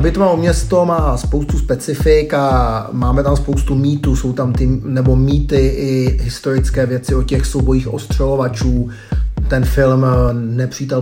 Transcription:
0.37 mid tom
0.48 kick
0.63 mid tom
0.98 kick
1.24 kick
1.49 kick
2.00 kick
2.51 kick
2.66 mid tom
3.02 kick
3.27 kick
3.53 kick
3.78 mid tom
4.04 kick
4.44 mid tom
4.55 kick
4.70 mid tom
5.05 kick
5.31 kick
5.56 kick
6.07 kick
6.58 kick
6.73 mid tom
7.09 kick
7.34 kick
7.59 kick
7.85 mid tom
8.10 kick
8.51 mid tom
8.61 kick
8.76 mid tom
9.12 kick
9.37 kick
9.63 kick
10.14 kick

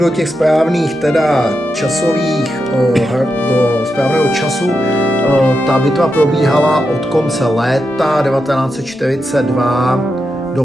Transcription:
Already playing: D2 F3 D4 F4
0.08 A4
0.31 D#2 D#3 A#3 G4 A#4
0.55 G5
1.04 F2 G#3 A#3 F4 F5
1.28 D5
1.75 D#2 G3 A#3 G4 D#5
2.46 C2 G3 A#3 G4 A#4
3.19 A#1 G3 A#3 G4 D5
3.94 G3 A#3 G4 G5
4.66 A#1 G3 C4 G4 E5
5.39 C2 G3 C4 G4 C5
5.88 G4
6.12 A1 F3 C4 A4
6.37 E5
6.51 G4
6.86 A#1 F3 A#3 F4 D5
7.24 A3
7.61 C2 C3 G3 E4 G4
8.38 C4
8.63 A#3
8.88 A3
9.13 F2 C4 D4 A4
9.37 C3 G4
9.62 A4
9.86 G3 C4 D4 F4
10.11 F3

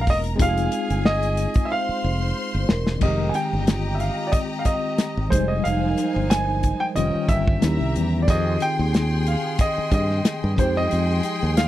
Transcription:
Already playing: G#3 A#3 C#4 F4 A#4 A#5
0.01 F5
0.07 E1 D#5, kick, open hi-hat
0.24 closed hi-hat
0.36 F1 G#3 C4 D#4 G#4 G#5, kick, closed hi-hat
0.40 F4 G4 F5
0.49 G#4
0.57 closed hi-hat
0.72 closed hi-hat
0.90 G1, closed hi-hat
1.05 D#5, snare
1.23 closed hi-hat
1.37 snare, closed hi-hat
1.54 kick, closed hi-hat
1.65 E5
1.70 C5 F5 C6
1.89 muted fingered electric bass stroke
2.04 F1
2.54 G1
2.69 E1 A#4, snare
2.87 snare
2.99 F1 D#3 G#3, kick, crash
3.03 C4 G4 D#5 A#5
3.29 G#5
3.34 G5, closed hi-hat
3.53 G1
3.67 F4, snare, closed hi-hat
3.95 E5
4.00 F5, snare, closed hi-hat
4.27 D5
4.32 C4 D#5, kick, closed hi-hat
4.59 F5
4.65 D#5, kick, closed hi-hat
4.98 snare, closed hi-hat
5.17 G#1
5.29 F1 F3 G#3 D#4 C5 G#5, kick, closed hi-hat
5.34 G3 D#4
5.48 D#5
5.64 F1 D#4 F5, closed hi-hat
5.89 A#4
5.98 closed hi-hat
6.10 C5
6.16 G1
6.30 G#5, snare, closed hi-hat
6.63 kick, closed hi-hat
6.80 G5
6.95 F1 D#3 G3 C#4 F4 A#4 D#5 G5, closed hi-hat
7.15 muted fingered electric bass stroke
7.29 G1 E5, kick, closed hi-hat
7.47 kick
7.61 D#2 D#3 F#3 C#4 E4 G4 E5 A#5, snare, closed hi-hat
7.68 G3
7.81 C2
7.96 E2, closed hi-hat
8.22 D#3 D5
8.27 F2 C4 F4 G4 G#4 D#5 G5 C6, kick, closed hi-hat
8.60 G5, closed hi-hat
8.79 D#2
8.94 snare, closed hi-hat
9.26 F5, closed hi-hat
9.59 D#5, kick, closed hi-hat
9.78 muted fingered electric bass stroke
9.91 G2 D#5, kick, closed hi-hat
10.10 snare
10.25 snare, closed hi-hat
10.44 G2
10.55 F2 F3 G#3 D#4 G#4 C5 G5 C6, kick, closed hi-hat
10.61 G4
10.77 D#5
10.91 F2, closed hi-hat
11.23 closed hi-hat
11.43 D#2
11.57 F5, snare, closed hi-hat

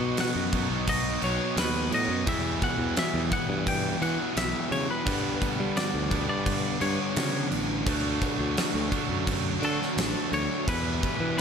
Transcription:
Already playing: B2 F#3 B3 D#4 F#4 D#5 F#5
0.00 B2
0.17 F#5, snare, crash
0.36 F#2
0.52 B2 F#3 B3 D#4, kick, crash
0.70 B1
0.87 D#5, kick, crash
1.22 B1 B2 F#3 B3 C#5, crash
1.57 D#2 B2 F#3 B3 B4, snare, crash
1.91 A2 D#5, crash
2.08 F#2
2.26 E2 B2 E3 G3 B3 E4 G4 E5, kick, crash
2.30 E3
2.62 F#5, kick, crash
2.78 E2
2.96 E5, snare, crash
3.14 E2
3.30 E3 G3 B3 E4 F#5, kick, crash
3.49 G2
3.67 G5, kick, crash
4.00 E2 B2 E3 F#5, crash
4.35 B1 E2 B2 E3 E5, snare, crash
4.71 C#3 C#5, crash
4.90 B4
5.05 G2 D3 G3 B3 D4, kick, crash
5.09 G3 B4
5.42 kick, crash
5.60 G3
5.77 D5, snare, crash
5.94 D2
6.10 G2 D3 G3 B3 D4, kick, crash
6.29 G2 D5
6.46 kick, crash
6.80 G2 D3 G3 C#5, crash
7.14 G2 C#3 D3 G3, snare, crash
7.52 A1, crash
7.84 D2 D3 F#3 A3 D4, kick, crash
7.88 D3 A3 D4 F#4
8.22 kick, crash
8.39 D2
8.57 snare, crash
8.74 D2
8.91 D3 F#3 A3 D4, kick, crash
9.09 F#2
9.27 kick, crash
9.60 D3 A3 D4, crash
9.64 D3 A4
9.82 snare
9.95 A1 D3 A3, snare, crash
9.99 D4
10.32 D2 C#5, crash
10.65 E2 B2 E3 G3 B3 B4, kick, crash
10.69 B3 E4 G4
11.03 kick, crash
11.20 E3

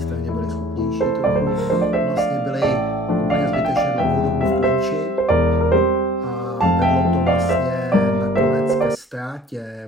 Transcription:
Already playing: E2 C#5
0.28 E3 A3 E4
0.77 E3 A3 E4
1.01 A4 C5
1.24 D1 D2 D5
1.36 C5
1.47 A4
1.58 A#4
1.70 F3 A3 D4 C5
1.81 D5
1.93 C5 E5
2.17 D5 F5
2.62 A1 A2 A4 D5
3.08 F3 A3 D4
3.30 D5 F5
3.53 E5
3.65 G5
3.76 D5 F5
3.98 E1 E2 E5 G5
4.41 G3 C4 E5
4.52 F5
4.63 C5 E5
5.18 C5
5.29 E1 E2 A#4 D5
5.61 A#4
5.72 G3 C4 G4 C5
6.61 F1 F2 F5 A5
6.82 E5 G5
7.05 F3 C4
7.27 D5 F5
7.49 C5 E5
7.92 G1 G2 A#4 D5
8.35 D3 A#3 G4 C5 E5
8.69 C5
8.81 A#4 D5

